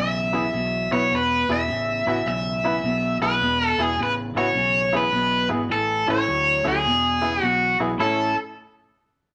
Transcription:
0.00 0.51 B1 medium
0.00 0.30 E2 medium
0.00 0.30 C#3 medium
0.00 0.92 E5 loud
0.33 0.51 E2 medium
0.33 0.51 C#3 medium
0.33 0.43 B3 medium
0.33 0.43 E4 medium
0.33 0.43 G#4 medium
0.53 0.89 B1 medium
0.53 0.87 E2 medium
0.53 0.87 B2 medium
0.91 1.10 B1 medium
0.91 1.09 E2 medium
0.91 1.09 B2 medium
0.91 1.01 B3 medium
0.91 1.01 E4 medium
0.91 1.02 B4 medium
0.91 1.12 C#5 medium
1.11 1.47 E1 medium
1.11 1.44 E2 medium
1.11 1.44 B2 medium
1.15 1.51 B4 medium
1.48 1.67 E1 medium
1.48 1.66 E2 medium
1.48 1.66 B2 medium
1.48 1.58 B3 medium
1.48 1.59 E4 medium
1.48 1.59 G#4 medium
1.48 2.27 E5 medium
1.68 2.03 A1 medium
1.68 2.01 E2 medium
1.68 2.02 C#3 medium
2.05 2.25 A1 medium
2.05 2.23 E2 medium
2.05 2.23 C#3 medium
2.05 2.16 B3 medium
2.05 2.16 E4 medium
2.05 2.17 F#4 medium
2.25 2.80 B1 medium
2.25 2.59 E2 medium
2.25 2.59 C#3 medium
2.25 3.17 E5 medium
2.64 2.81 E2 medium
2.64 2.81 C#3 medium
2.64 2.73 B3 medium
2.64 2.73 E4 medium
2.64 2.74 B4 medium
2.83 3.19 B1 medium
2.83 3.17 E2 medium
2.83 3.17 B2 medium
3.19 3.40 B1 medium
3.19 3.38 E2 medium
3.19 3.38 B2 medium
3.19 3.31 B3 medium
3.19 3.31 E4 medium
3.19 3.31 G#4 medium
3.19 3.67 B4 medium
3.40 3.76 E1 medium
3.40 3.74 E2 medium
3.40 3.74 B2 medium
3.67 3.80 A4 medium
3.78 3.96 E1 medium
3.78 3.95 E2 medium
3.78 3.96 B2 medium
3.78 3.88 B3 medium
3.78 3.88 E4 medium
3.78 3.88 G#4 medium
3.82 3.98 G#4 medium
3.97 4.33 A1 medium
3.97 4.31 E2 medium
3.97 4.31 C#3 medium
4.03 4.12 B4 medium
4.34 4.54 A1 medium
4.34 4.52 E2 medium
4.34 4.53 C#3 medium
4.34 4.45 B3 medium
4.34 4.46 E4 medium
4.34 4.46 F#4 medium
4.34 4.95 C#5 medium
4.54 5.10 B1 medium
4.54 4.88 E2 medium
4.54 4.89 C#3 medium
4.93 5.11 E2 medium
4.93 5.11 C#3 medium
4.93 5.02 B3 medium
4.93 5.02 E4 medium
4.93 5.03 G#4 medium
4.93 5.48 B4 medium
5.12 5.48 B1 medium
5.12 5.46 E2 medium
5.12 5.46 B2 medium
5.49 5.68 G#1 medium
5.49 5.67 E2 medium
5.49 5.68 B2 medium
5.49 5.59 B3 medium
5.49 5.59 E4 medium
5.49 5.60 G#4 medium
5.69 6.05 A1 medium
5.69 6.03 A2 medium
5.69 6.03 E3 medium
5.69 6.05 A4 medium
6.07 6.27 A1 medium
6.07 6.25 A2 medium
6.07 6.25 E3 medium
6.07 6.17 C#4 medium
6.07 6.17 E4 medium
6.07 6.17 A4 medium
6.07 6.68 C#5 loud
6.27 6.63 D2 medium
6.27 6.61 A2 medium
6.27 6.61 F#3 medium
6.64 6.84 D2 medium
6.64 6.82 A2 medium
6.64 6.83 F#3 medium
6.64 6.74 C#4 medium
6.64 6.74 E4 medium
6.64 6.74 A4 medium
6.68 7.43 G#4 medium
6.85 7.40 E1 medium
6.85 7.19 E2 medium
6.85 7.19 B2 medium
7.21 7.40 E2 medium
7.21 7.40 C#3 medium
7.21 7.32 B3 medium
7.21 7.32 E4 medium
7.21 7.32 G#4 medium
7.41 7.78 B1 medium
7.41 7.75 E2 medium
7.41 7.75 B2 medium
7.41 7.77 F#4 medium
7.80 7.99 B1 medium
7.80 7.98 E2 medium
7.80 7.98 B2 medium
7.80 7.90 B3 medium
7.80 7.90 E4 medium
7.80 7.90 G#4 medium
7.98 8.34 A1 medium
7.98 8.29 A2 medium
7.98 8.29 A3 medium
7.98 8.29 C#4 medium
7.98 8.35 C#4 medium
7.98 8.35 E4 medium
7.98 8.30 E4 medium
7.98 8.35 A4 medium

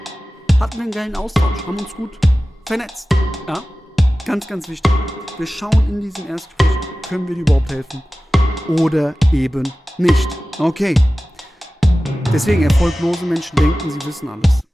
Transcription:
0.06 closed hi-hat medium
0.49 kick loud
0.49 closed hi-hat loud
0.72 closed hi-hat medium
0.92 closed hi-hat medium
1.15 closed hi-hat soft
1.36 kick loud
1.36 cross-stick loud
1.36 closed hi-hat medium
1.59 closed hi-hat soft
1.79 closed hi-hat medium
2.23 kick loud
2.23 closed hi-hat medium
2.67 closed hi-hat medium
2.89 closed hi-hat soft
3.11 kick loud
3.11 cross-stick loud
3.11 closed hi-hat medium
3.34 closed hi-hat medium
3.55 closed hi-hat medium
3.98 kick loud
3.98 closed hi-hat loud
4.20 closed hi-hat soft
4.42 closed hi-hat medium
4.64 closed hi-hat soft
4.85 kick loud
4.85 cross-stick loud
4.85 closed hi-hat medium
5.08 closed hi-hat soft
5.28 closed hi-hat medium
5.72 kick loud
5.72 closed hi-hat medium
6.15 closed hi-hat medium
6.38 closed hi-hat soft
6.59 kick loud
6.59 cross-stick loud
6.59 closed hi-hat medium
6.82 closed hi-hat soft
7.04 closed hi-hat medium
7.47 kick loud
7.47 closed hi-hat loud
7.69 closed hi-hat soft
7.90 closed hi-hat medium
8.12 closed hi-hat soft
8.34 kick loud
8.34 cross-stick medium
8.34 closed hi-hat medium
8.57 closed hi-hat soft
8.78 closed hi-hat medium
9.21 kick loud
9.21 closed hi-hat medium
9.65 closed hi-hat medium
9.87 closed hi-hat soft
10.08 kick loud
10.08 cross-stick loud
10.08 closed hi-hat medium
10.31 closed hi-hat medium
10.53 closed hi-hat medium
10.96 kick loud
10.96 closed hi-hat loud
11.18 closed hi-hat soft
11.39 closed hi-hat medium
11.61 closed hi-hat soft
11.83 kick loud
11.83 closed hi-hat medium
11.83 high tom medium
12.05 closed hi-hat soft
12.05 mid tom medium
12.25 closed hi-hat medium
12.25 mid tom medium
12.49 floor tom medium
12.70 kick loud
12.70 closed hi-hat medium
12.70 crash loud
13.13 closed hi-hat medium
13.36 closed hi-hat medium
13.57 kick loud
13.57 cross-stick loud
13.57 closed hi-hat medium
13.80 closed hi-hat medium
14.00 closed hi-hat medium
14.44 kick loud
14.44 closed hi-hat loud

